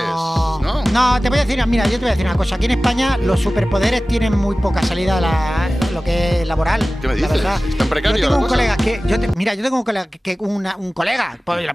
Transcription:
0.36 4.29 D3 medium
0.36 2.33 G3 medium
0.36 2.33 A#3 medium
0.36 4.29 F4 medium
0.36 2.33 G4 medium
0.36 kick loud
0.61 0.72 G1 medium
0.73 0.84 G1 medium
0.86 kick loud
0.86 snare loud
1.10 1.21 G1 medium
1.23 1.34 G1 medium
1.35 kick loud
1.60 1.71 G1 medium
1.72 1.83 G1 medium
1.85 kick loud
1.85 snare loud
1.97 snare soft
2.10 2.21 D2 medium
2.22 2.33 D2 medium
2.35 4.31 F3 medium
2.35 4.31 A#3 medium
2.35 4.31 A#4 medium
2.35 kick loud
2.59 2.70 A#1 medium
2.72 2.82 A#1 medium
2.84 kick loud
2.84 snare loud
3.09 3.20 A#1 medium
3.21 3.32 A#1 medium
3.34 kick loud
3.46 snare soft
3.58 3.69 A#2 medium
3.71 3.82 A#1 medium
3.83 kick loud
3.83 snare loud
4.08 4.19 A#1 medium
4.20 4.31 A#1 medium
4.33 6.29 D#3 medium
4.33 6.29 G3 medium
4.33 6.29 A#3 medium
4.33 6.29 C4 medium
4.33 6.29 G4 medium
4.33 kick loud
4.58 4.68 C2 medium
4.70 4.81 C2 medium
4.82 kick loud
4.82 snare loud
5.07 5.18 C2 medium
5.19 5.30 C2 medium
5.32 kick loud
5.57 5.68 C2 medium
5.69 5.80 C2 medium
5.82 kick loud
5.82 snare loud
5.94 snare soft
6.06 6.17 G1 loud
6.19 6.30 G1 medium
6.31 8.28 C3 medium
6.31 8.28 D#3 medium
6.31 8.28 G#3 medium
6.31 8.28 D#4 medium
6.31 8.28 G#4 medium
6.31 kick loud
6.56 6.67 G#1 medium
6.68 6.79 G#1 medium
6.81 kick loud
6.81 snare loud
7.06 7.16 G#1 medium
7.18 7.29 G#1 medium
7.30 kick loud
7.43 snare soft
7.55 7.66 D#1 medium
7.68 7.78 D#1 medium
7.80 kick loud
7.80 snare loud
8.05 8.16 G#1 medium
8.17 8.28 G#1 medium
8.30 9.34 D3 medium
8.30 9.34 G3 medium
8.30 9.34 A#3 medium
8.30 8.56 F4 medium
8.30 9.34 F4 medium
8.30 9.34 G4 medium
8.30 kick loud
8.54 8.65 G1 medium
8.67 8.78 G1 medium
8.79 kick loud
8.79 snare loud
9.04 9.15 G1 medium
9.04 9.34 F4 medium
9.16 9.27 G1 medium
9.29 kick loud

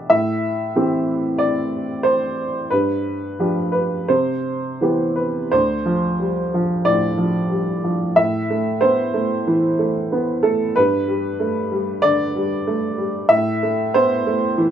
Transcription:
0.00 0.12 E3 soft
0.00 0.12 D4 soft
0.00 0.13 G4 soft
0.00 0.12 D5 medium
0.00 0.10 E5 medium
0.10 0.74 A2 medium
0.10 1.40 E5 medium
0.76 2.67 E3 soft
0.76 2.67 C4 soft
0.76 2.67 G4 soft
1.38 2.04 D5 medium
2.03 2.70 C5 medium
2.70 3.36 G2 soft
2.70 3.70 B4 medium
3.39 4.06 F3 soft
3.39 4.06 D4 soft
3.39 4.06 G4 soft
3.72 4.09 B4 soft
4.08 4.80 C3 soft
4.08 4.82 C5 medium
4.81 5.48 E3 soft
4.81 5.49 B3 soft
4.81 5.49 G4 soft
5.16 5.52 B4 soft
5.51 6.82 D2 soft
5.51 6.86 C5 medium
5.85 6.40 F3 soft
6.20 6.53 G3 soft
6.54 7.06 F3 soft
6.85 7.38 A2 soft
6.85 8.16 D5 medium
7.18 7.70 F3 soft
7.50 7.83 G3 soft
7.84 8.17 F3 soft
8.16 9.43 A2 soft
8.16 8.82 E5 medium
8.50 9.02 A3 soft
8.81 9.15 B3 soft
8.81 10.12 C5 medium
9.14 9.66 A3 soft
9.47 9.99 E3 soft
9.79 10.31 A3 soft
10.12 10.45 B3 soft
10.43 10.76 A3 soft
10.43 10.76 A4 medium
10.76 12.00 G2 medium
10.76 12.03 B4 medium
11.08 11.59 G3 soft
11.40 11.72 A3 soft
11.72 12.23 G3 soft
12.02 12.54 D3 soft
12.02 13.30 D5 medium
12.36 12.86 G3 soft
12.67 12.99 A3 soft
12.98 13.30 G3 soft
13.29 14.53 A2 medium
13.29 13.94 E5 medium
13.63 14.13 A3 soft
13.94 14.26 B3 soft
13.94 14.71 C5 medium
14.26 14.71 A3 soft
14.58 14.71 E3 soft

